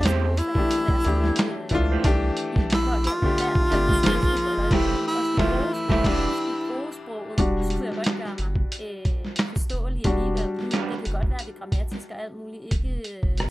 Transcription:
0.00 0.42 E2 medium
0.00 0.36 E3 loud
0.00 0.37 A3 medium
0.00 0.37 D4 medium
0.00 0.38 G4 loud
0.00 closed hi-hat medium
0.05 0.25 A3 medium
0.05 0.40 C4 medium
0.05 0.26 E4 medium
0.05 0.26 G4 loud
0.05 0.26 C5 loud
0.05 snare loud
0.05 clap medium
0.37 1.71 E4 loud
0.37 closed hi-hat medium
0.55 0.97 E3 medium
0.55 0.97 A3 medium
0.55 0.98 D4 medium
0.55 0.99 G4 medium
0.55 kick medium
0.71 closed hi-hat medium
0.88 kick loud
1.04 1.31 D2 medium
1.04 1.62 E3 medium
1.04 1.62 A3 medium
1.04 1.63 D4 medium
1.04 1.63 G4 medium
1.04 closed hi-hat medium
1.24 snare soft
1.36 snare loud
1.36 clap medium
1.36 closed hi-hat medium
1.69 1.98 C#2 loud
1.69 2.00 E3 medium
1.69 2.00 A3 medium
1.69 2.01 D4 medium
1.69 kick medium
1.69 closed hi-hat medium
1.75 2.01 F4 loud
1.92 2.05 A3 medium
1.92 2.04 E4 soft
1.92 2.04 G4 medium
1.92 2.04 C5 medium
2.03 2.31 C2 medium
2.03 2.11 D#3 loud
2.03 3.03 A3 loud
2.03 3.04 D4 loud
2.03 3.04 G4 loud
2.03 kick loud
2.03 closed hi-hat medium
2.10 3.06 E3 loud
2.37 closed hi-hat medium
2.56 3.09 A#1 medium
2.56 kick loud
2.56 snare soft
2.70 3.03 E4 loud
2.70 snare loud
2.70 clap medium
2.70 closed hi-hat medium
3.04 4.75 F4 loud
3.04 closed hi-hat medium
3.22 3.64 D3 medium
3.22 3.64 A3 medium
3.22 3.65 D4 medium
3.22 3.65 G4 medium
3.22 kick medium
3.38 closed hi-hat loud
3.55 kick loud
3.70 3.98 G1 loud
3.70 4.04 D3 medium
3.70 4.04 A3 medium
3.70 4.05 D4 medium
3.70 4.05 G4 medium
3.70 closed hi-hat medium
3.89 kick medium
3.89 snare soft
4.03 4.20 F#1 loud
4.03 4.61 F3 loud
4.03 4.62 A#3 medium
4.03 4.62 D#4 medium
4.03 4.63 G#4 loud
4.03 snare loud
4.03 clap loud
4.03 closed hi-hat medium
4.23 4.35 A#1 loud
4.23 kick medium
4.37 closed hi-hat medium
4.58 4.69 F#1 medium
4.71 4.95 F1 loud
4.71 4.94 E3 loud
4.71 4.95 A3 medium
4.71 4.95 A3 loud
4.71 5.05 E4 loud
4.71 4.96 E4 loud
4.71 4.96 G4 loud
4.71 4.96 G4 medium
4.71 4.96 C5 loud
4.71 kick loud
4.71 snare loud
4.71 crash medium
5.07 5.37 E4 loud
5.37 5.61 F1 loud
5.37 5.61 E3 loud
5.37 5.61 A3 loud
5.37 5.62 A3 loud
5.37 5.62 E4 loud
5.37 5.75 F4 loud
5.37 5.62 G4 medium
5.37 5.62 C5 loud
5.37 kick loud
5.37 snare loud
5.73 7.05 E4 loud
5.88 6.03 F1 loud
5.88 6.01 E3 loud
5.88 6.02 A3 loud
5.88 6.02 A3 medium
5.88 6.03 E4 loud
5.88 6.03 G4 medium
5.88 6.03 C5 loud
5.88 kick loud
5.88 snare loud
6.03 6.28 E1 loud
6.03 6.27 E3 medium
6.03 6.28 D4 medium
6.03 6.29 D4 medium
6.03 6.29 F#4 medium
6.03 6.29 G4 loud
6.03 6.29 B4 medium
6.03 kick loud
6.03 snare loud
6.03 crash medium
6.08 6.29 G3 medium
7.38 7.79 E1 loud
7.38 7.83 G3 medium
7.38 7.84 D4 soft
7.38 7.84 F#4 medium
7.38 kick loud
7.38 closed hi-hat medium
7.70 closed hi-hat medium
7.92 snare soft
8.04 snare loud
8.04 clap medium
8.04 closed hi-hat medium
8.25 snare soft
8.38 8.64 G1 medium
8.38 closed hi-hat medium
8.56 kick medium
8.72 closed hi-hat medium
9.05 kick medium
9.05 closed hi-hat soft
9.25 snare soft
9.36 snare loud
9.36 clap medium
9.36 closed hi-hat medium
9.56 kick medium
9.70 9.98 F1 loud
9.70 closed hi-hat medium
10.04 10.45 E1 loud
10.04 10.50 G3 medium
10.04 10.50 D4 soft
10.04 10.51 F#4 medium
10.04 kick loud
10.04 closed hi-hat medium
10.37 closed hi-hat medium
10.59 snare soft
10.71 10.93 G3 medium
10.71 10.93 D4 medium
10.71 10.94 F#4 medium
10.71 10.94 B4 medium
10.71 snare medium
10.71 clap medium
10.71 closed hi-hat medium
10.92 snare soft
11.05 11.32 F#1 medium
11.05 closed hi-hat medium
11.23 kick medium
11.39 closed hi-hat medium
11.72 kick medium
11.72 closed hi-hat soft
11.92 snare soft
12.71 12.98 E1 medium
12.71 kick medium
12.71 closed hi-hat medium
13.04 closed hi-hat medium
13.23 13.49 F#1 medium
13.23 kick medium
13.38 13.49 B2 medium
13.38 cross-stick medium
13.38 closed hi-hat medium

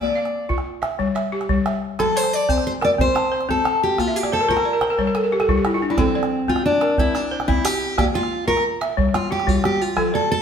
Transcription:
0.00 0.32 A#3 medium
0.00 0.46 D5 medium
0.00 0.49 D5 medium
0.00 0.16 A5 medium
0.15 0.66 F5 medium
0.15 calabash click soft
0.25 calabash click soft
0.49 0.83 F4 medium
0.49 calabash thump medium
0.58 calabash click soft
0.82 1.14 E5 medium
0.82 calabash click medium
0.92 calabash click soft
0.99 1.32 G3 medium
0.99 calabash thump medium
1.15 1.65 E5 medium
1.15 calabash click medium
1.32 1.82 G4 medium
1.32 calabash click soft
1.41 calabash click soft
1.49 1.82 G3 medium
1.49 calabash thump medium
1.66 2.16 E5 medium
1.66 calabash click medium
1.99 2.32 F3 medium
1.99 2.49 A4 medium
1.99 2.17 A4 medium
1.99 calabash thump medium
1.99 calabash click medium
2.16 2.66 C5 medium
2.16 2.33 C5 medium
2.16 calabash click soft
2.24 calabash click soft
2.33 2.50 D5 medium
2.49 2.82 C4 medium
2.49 2.66 C5 medium
2.49 calabash thump medium
2.58 calabash click soft
2.67 2.72 C5 medium
2.81 3.15 A#4 medium
2.81 2.90 D5 medium
2.81 calabash click medium
2.91 calabash click soft
2.98 3.32 C4 medium
2.98 3.50 C5 medium
2.98 calabash thump medium
3.15 3.64 A5 medium
3.15 calabash click medium
3.32 3.82 C5 medium
3.32 calabash click soft
3.41 calabash click soft
3.49 3.82 C4 medium
3.49 3.81 A4 medium
3.49 calabash thump medium
3.65 4.15 A5 medium
3.65 calabash click medium
3.83 4.00 G4 medium
3.98 4.32 A#3 medium
3.98 4.16 F4 medium
3.98 calabash thump medium
3.98 calabash click medium
4.08 4.23 E5 medium
4.16 4.32 G4 medium
4.16 4.31 F5 medium
4.23 4.39 D5 medium
4.23 calabash click soft
4.32 4.50 A4 medium
4.32 4.47 C5 medium
4.32 calabash click soft
4.40 4.55 A#4 medium
4.48 4.82 F4 medium
4.48 5.45 A#4 medium
4.48 4.64 C5 medium
4.48 calabash thump medium
4.57 4.72 A#4 medium
4.57 calabash click soft
4.65 4.81 D5 medium
4.73 4.89 A#4 medium
4.81 4.97 C5 medium
4.81 calabash click medium
4.90 5.06 A#4 medium
4.98 5.32 G3 medium
4.98 5.14 C5 medium
4.98 calabash thump medium
4.98 calabash click soft
5.07 5.22 A#4 medium
5.07 calabash click soft
5.15 5.31 A4 medium
5.15 calabash click medium
5.24 5.39 A#4 medium
5.32 5.48 G4 medium
5.32 calabash click soft
5.40 5.56 A4 medium
5.40 calabash click soft
5.49 5.82 G3 medium
5.49 5.64 F4 medium
5.49 calabash thump medium
5.57 5.72 G4 medium
5.65 5.81 E4 medium
5.65 calabash click medium
5.74 5.89 F4 medium
5.82 5.97 D4 medium
5.82 calabash click soft
5.90 5.98 D4 medium
5.90 6.06 E4 medium
5.90 calabash click soft
5.98 6.32 F3 medium
5.98 6.49 C4 medium
5.98 6.48 A4 medium
5.98 calabash thump medium
5.98 calabash click medium
6.14 6.65 D5 medium
6.14 calabash click soft
6.23 calabash click soft
6.48 6.81 C4 medium
6.48 6.65 F4 medium
6.48 calabash thump medium
6.56 calabash click soft
6.66 6.96 D4 medium
6.81 7.15 A#4 medium
6.81 calabash click medium
6.90 calabash click soft
6.98 7.31 C4 medium
6.98 7.15 E4 medium
6.98 calabash thump medium
7.15 7.49 D4 medium
7.15 7.65 A#5 medium
7.15 calabash click medium
7.31 7.81 C5 medium
7.31 calabash click soft
7.40 calabash click medium
7.48 7.81 C4 medium
7.48 7.64 E4 medium
7.48 calabash thump medium
7.64 7.98 G4 medium
7.64 calabash click medium
7.98 8.31 A#3 medium
7.98 8.04 G4 medium
7.98 8.48 D5 medium
7.98 calabash thump medium
7.98 calabash click medium
8.14 8.47 F4 medium
8.14 8.64 G5 medium
8.14 calabash click soft
8.23 calabash click soft
8.48 8.81 F4 medium
8.48 8.63 A#4 medium
8.48 calabash thump medium
8.57 calabash click soft
8.81 9.14 E5 medium
8.81 calabash click medium
8.90 calabash click soft
8.97 9.31 G3 medium
8.97 calabash thump medium
9.14 9.31 F4 medium
9.14 calabash click medium
9.31 9.81 G4 medium
9.31 9.49 G4 medium
9.31 calabash click soft
9.40 calabash click medium
9.47 9.80 G3 medium
9.47 9.65 F4 medium
9.47 calabash thump medium
9.64 9.81 G4 medium
9.64 calabash click medium
9.81 10.15 F4 medium
9.97 10.30 F3 medium
9.97 10.41 A4 medium
9.97 calabash thump medium
9.97 calabash click medium
10.14 10.30 A4 medium
10.14 10.41 D5 medium
10.14 calabash click soft
10.32 10.41 A4 medium

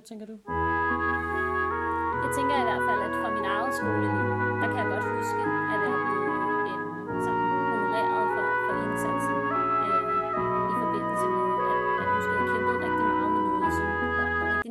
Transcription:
0.47 2.10 E2 soft
0.47 1.26 E4 soft
0.47 1.73 G#4 soft
0.47 0.90 B5 soft
0.89 1.56 B3 soft
0.89 1.29 C#6 soft
1.29 1.98 E4 soft
1.29 1.72 F#4 soft
1.29 2.14 C#6 soft
1.71 2.13 E4 soft
1.71 2.38 G#4 soft
1.71 2.14 A#4 soft
2.12 2.80 B2 soft
2.12 2.55 G#4 soft
2.12 2.98 B4 soft
2.12 2.96 B5 soft
2.54 3.22 B3 soft
2.54 2.95 F#4 soft
2.95 3.80 E4 soft
2.95 3.64 E4 soft
2.95 3.77 C#5 soft
2.95 3.41 A#5 soft
3.39 3.80 G#4 soft
3.39 4.63 G#5 soft
3.78 5.42 G#2 soft
3.78 4.20 D#4 soft
3.78 5.04 B4 soft
4.19 4.87 B3 soft
4.19 4.63 F#4 soft
4.61 5.28 D#4 soft
4.61 5.02 G#4 soft
4.61 5.47 G#5 soft
5.02 6.77 G#4 soft
5.02 5.70 G#4 soft
5.02 5.46 A#4 soft
5.44 6.11 D#3 soft
5.44 6.81 G#4 soft
5.44 5.90 B5 soft
5.87 6.51 B3 soft
5.87 6.29 C#6 soft
6.27 6.92 D#4 soft
6.27 6.82 B5 soft
6.67 7.09 G#4 soft
7.07 8.68 A#1 soft
7.07 7.46 F#4 soft
7.07 8.31 A#4 medium
7.07 7.87 A#5 soft
7.48 8.15 C#4 soft
7.48 8.73 F#4 soft
7.90 8.56 F#4 soft
7.90 8.34 G#5 soft
8.30 8.96 G#4 soft
8.30 8.71 B4 soft
8.30 8.74 B5 soft
8.69 10.31 A#1 soft
8.69 9.11 G#4 soft
8.69 9.52 C#5 medium
8.69 9.56 A#5 soft
9.11 9.78 C#4 soft
9.11 10.32 G#4 soft
9.51 10.19 F#4 soft
9.51 10.35 E5 medium
9.51 10.35 G#5 soft
9.95 10.35 G#4 soft
10.34 11.95 B1 soft
10.34 10.77 F#4 soft
10.34 11.57 D#5 medium
10.34 11.15 B5 soft
10.76 11.41 B3 soft
10.76 11.15 E4 soft
11.15 11.58 F#4 soft
11.15 11.82 F#4 soft
11.15 12.77 B5 soft
11.56 11.96 G#4 soft
11.56 12.23 B4 soft
11.56 11.99 C#5 soft
11.96 12.64 F#2 soft
11.96 12.40 G#4 soft
11.96 13.34 B4 medium
12.38 13.05 B3 soft
12.38 12.78 F#4 soft
12.79 13.59 D#4 soft
12.79 13.45 F#4 soft
12.79 13.60 B5 soft
13.20 13.61 B4 soft
13.60 14.62 E2 soft
13.60 13.91 E4 soft
13.60 14.62 G#4 medium
13.60 14.00 B5 soft
14.02 14.62 B3 soft
14.42 14.62 E4 soft

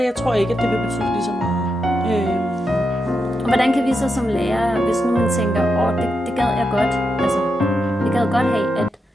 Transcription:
0.00 0.16 D#5 medium
0.16 0.57 A#1 medium
0.16 0.58 C#5 medium
0.59 0.98 A#3 soft
0.59 0.98 C#4 soft
0.59 0.98 F4 soft
0.59 1.01 F5 medium
1.01 1.39 A#3 soft
1.01 1.39 C#4 soft
1.01 1.39 F4 soft
1.01 1.42 G#5 medium
1.41 1.82 F2 medium
1.41 1.82 A#5 medium
1.83 2.21 C#4 soft
1.83 2.22 F4 soft
1.83 2.25 F#5 medium
2.26 2.63 A#3 soft
2.26 2.64 C#4 soft
2.26 2.64 F4 soft
2.26 2.67 F5 medium
2.67 3.06 C2 medium
2.67 3.50 D#5 medium
3.06 3.45 A3 soft
3.06 3.45 C4 soft
3.06 3.46 F4 soft
3.48 3.88 A3 soft
3.48 3.88 C4 soft
3.48 3.88 F4 soft
3.48 4.75 F5 medium
3.91 4.32 C#2 medium
4.33 4.72 F3 soft
4.33 4.72 A#3 soft
4.33 4.72 F4 soft
4.76 5.13 F3 soft
4.76 5.13 A#3 soft
4.76 5.14 F4 soft
4.76 5.17 C#5 medium
5.15 5.56 F2 medium
5.15 5.57 C5 medium
5.56 5.96 F3 soft
5.56 5.96 C4 soft
5.56 5.96 G#4 medium
5.56 5.99 D#5 medium
5.98 6.36 F3 soft
5.98 6.36 C4 soft
5.98 6.36 G#4 soft
5.98 6.39 F5 medium
6.39 6.79 C2 medium
6.39 6.80 G#5 medium
6.78 7.17 C4 soft
6.78 7.17 G#4 soft
6.78 7.20 F5 medium
7.19 7.57 F3 soft
7.19 7.57 C4 soft
7.19 7.57 G#4 medium
7.19 7.60 C#5 medium
7.60 7.99 G2 medium
7.60 8.38 C5 medium
8.00 8.37 E3 soft
8.00 8.37 C4 soft
8.00 8.37 A#4 medium
8.39 8.77 E3 soft
8.39 8.77 C4 medium
8.39 8.77 A#4 medium
8.39 8.88 C5 medium
8.80 8.88 G#2 medium

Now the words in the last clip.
jeg tror ikke, at det vil betyde lige så meget. Øhm. Og hvordan kan vi så som lærer, hvis nu man tænker, åh, oh, det, det gad jeg godt, altså, jeg gad godt have, at